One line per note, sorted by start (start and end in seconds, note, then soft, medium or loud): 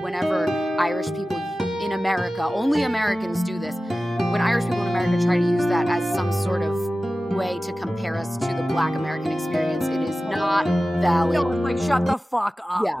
0.00 0.45 D#3 medium
0.00 0.46 G4 loud
0.22 1.07 D#4 medium
0.47 1.29 G4 loud
0.51 1.02 C3 medium
1.07 1.58 D#3 medium
1.30 1.61 G4 loud
1.60 2.14 F2 medium
1.60 2.16 A#4 loud
2.17 2.71 A#2 medium
2.17 2.75 A#4 medium
2.49 2.74 F4 soft
2.75 3.28 F2 medium
2.75 3.34 A4 medium
3.07 3.89 A3 soft
3.35 3.86 F3 medium
3.35 3.89 A4 soft
3.65 3.93 C4 soft
3.90 6.18 A#2 medium
3.90 4.19 F4 medium
4.19 5.04 F3 medium
4.19 4.71 G4 loud
4.71 4.99 F4 loud
5.00 5.85 F4 medium
5.05 6.15 F3 medium
5.27 5.57 D4 medium
5.59 6.17 D4 medium
5.86 6.14 F4 medium
6.14 7.86 G2 medium
6.14 8.41 G4 medium
6.45 7.30 G3 medium
7.03 8.40 A#3 soft
7.31 8.40 G3 medium
7.87 8.15 A2 medium
8.14 8.41 A#2 medium
8.41 8.70 C3 medium
8.41 8.69 F4 medium
8.69 9.52 D#3 medium
8.69 9.25 G4 medium
8.98 9.79 C4 soft
9.25 10.10 F4 medium
9.53 10.66 D#3 medium
9.53 9.74 D#4 medium
9.75 9.80 D4 medium
9.81 10.06 C4 medium
10.07 10.35 C4 medium
10.35 10.65 D#4 medium
10.65 11.79 F2 medium
10.65 12.06 F4 medium
10.94 12.08 F3 medium
11.24 12.13 C4 soft
11.52 11.77 A#3 soft
11.80 12.13 F2 medium
12.06 12.13 A3 medium
12.06 12.13 C5 medium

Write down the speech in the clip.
whenever Irish people in America, only Americans do this. When Irish people in America try to use that as some sort of way to compare us to the black american experience it is totally. not valid no it's like shut the fuck up yeah.